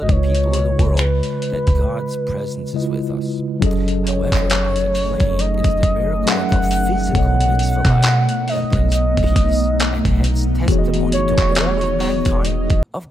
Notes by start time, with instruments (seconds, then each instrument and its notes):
Already playing: tine electric piano G#2 G#3 C5 D#5, soft synth lead D#5
0.07 808-style bass C#2, tine electric piano C#3 G#3 D#4, soft synth lead C#5, kick, closed hi-hat
0.12 tine electric piano B4 D#5
0.17 tine electric piano F4
0.35 closed hi-hat
0.53 closed hi-hat
0.79 808-style bass C#2, kick, closed hi-hat
0.97 soft synth lead B4, finger snap, closed hi-hat
1.23 closed hi-hat
1.42 closed hi-hat
1.67 808-style bass C#2, kick, closed hi-hat
2.73 tine electric piano C#3 G#3 E4 B4 D#5
2.81 tine electric piano F4
3.60 808-style bass F#1, tine electric piano F#3 C#4 G#4, ambient pad F#3 A3 D#4 G#5, kick, closed hi-hat
3.65 tine electric piano A4 D#5
3.88 closed hi-hat
4.07 soft synth lead C#5, closed hi-hat
4.32 808-style bass F#1, kick, clap, closed hi-hat
4.50 clap, closed hi-hat
4.76 closed hi-hat
4.95 open hi-hat
5.20 808-style bass F#1, kick, closed hi-hat
5.39 soft synth lead D#5, closed hi-hat
5.64 808-style bass F#1, kick, closed hi-hat
5.83 kick, closed hi-hat
6.26 tine electric piano F#3 C#4 G#4 A#4 E5, soft synth lead F#5, clap, closed hi-hat
6.52 808-style bass F#1, kick, closed hi-hat
6.71 closed hi-hat
7.12 808-style bass B1, tine electric piano B2 B3 A4, ambient pad A3 B3 D#4, kick, closed hi-hat
7.17 tine electric piano C#5 D#5, soft synth lead F#5
7.41 closed hi-hat
7.59 closed hi-hat
7.85 808-style bass B2, kick, clap, closed hi-hat
8.03 clap, closed hi-hat
8.29 closed hi-hat
8.48 soft synth lead D#5, open hi-hat
8.73 808-style bass B1, kick, closed hi-hat
8.92 soft synth lead D#5, closed hi-hat
9.17 808-style bass B1, kick, closed hi-hat
9.36 kick, closed hi-hat
9.80 clap, closed hi-hat
10.05 808-style bass B1, kick, closed hi-hat
10.24 closed hi-hat
10.66 808-style bass E1, tine electric piano E3 B3 F#4, ambient pad E3 G#4, kick, closed hi-hat
10.71 tine electric piano G#4 C#5
10.79 tine electric piano D#5
10.94 closed hi-hat
11.12 808-style bass F#1, soft synth lead C#5, closed hi-hat
11.38 808-style bass E1, kick, clap, closed hi-hat
11.55 clap, closed hi-hat
11.81 closed hi-hat
12.00 open hi-hat
12.25 808-style bass E1, kick, closed hi-hat
12.40 soft synth lead D5
12.45 soft synth lead D#5, closed hi-hat
12.70 808-style bass E1, kick, closed hi-hat